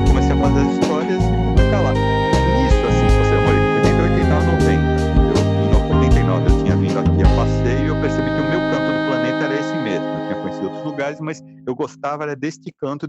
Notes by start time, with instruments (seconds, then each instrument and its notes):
Already playing: tine electric piano F3 F#3 A#3 C#4 F#4 G#4, violin section C#4 A#4 F#5
0.06 fingered electric bass C#2, kick, closed hi-hat
0.41 fingered electric bass A#1, tine electric piano F#3 A#3 C#4 A#5, closed hi-hat
0.45 tine electric piano F#4
0.62 tine electric piano G#5
0.81 tine electric piano F#5, snare, closed hi-hat
1.19 fingered electric bass A1, tine electric piano F5, closed hi-hat
1.55 fingered electric bass G#1, tine electric piano D#3 G#3 C4, violin section D#4 C5 G5, alto saxophone C5, kick, closed hi-hat
1.59 tine electric piano G4
1.95 alto saxophone A#4, closed hi-hat
2.33 fingered electric bass C2, snare, closed hi-hat
2.71 alto saxophone G#4, kick, closed hi-hat
2.87 fingered electric bass A#1, tine electric piano D#3 G#3 C4 G5
3.09 fingered electric bass G#1, kick, closed hi-hat
3.43 fingered electric bass G1, tine electric piano D#3 G#3 C4, closed hi-hat
3.48 tine electric piano G5
3.82 fingered electric bass G#1, tine electric piano D#3 G#3 C4, violin section G#3 C4 F5, snare, closed hi-hat
3.86 tine electric piano F#4
4.22 fingered electric bass E2, alto saxophone G4, closed hi-hat
4.40 closed hi-hat
4.57 fingered electric bass D#2, tine electric piano D#3 A#3 C#4 G4, violin section A#3 G4 D#5, closed hi-hat
4.97 closed hi-hat
5.13 tine electric piano D#3 A#3 C#4, kick
5.17 tine electric piano G4
5.35 fingered electric bass G2, snare, closed hi-hat
5.73 kick, closed hi-hat
5.90 fingered electric bass D#2, tine electric piano D#3 A#3 C#4 G4, clean electric guitar F4
6.11 fingered electric bass A#2, clean electric guitar A#3 G4, kick, closed hi-hat
6.31 clean electric guitar G3 D#4
6.46 tine electric piano D#3 A#3 C#4, muted fingered electric bass stroke, kick, closed hi-hat
6.50 tine electric piano G4
6.68 fingered electric bass G2, snare
6.87 snare
7.05 fingered electric bass F2, high tom
7.16 tine electric piano D#3
7.21 fingered electric bass G#1, tine electric piano G#3, kick, crash
7.25 violin section C4 G#4 D#5, tine electric piano C4, alto saxophone D#4
7.32 tine electric piano G4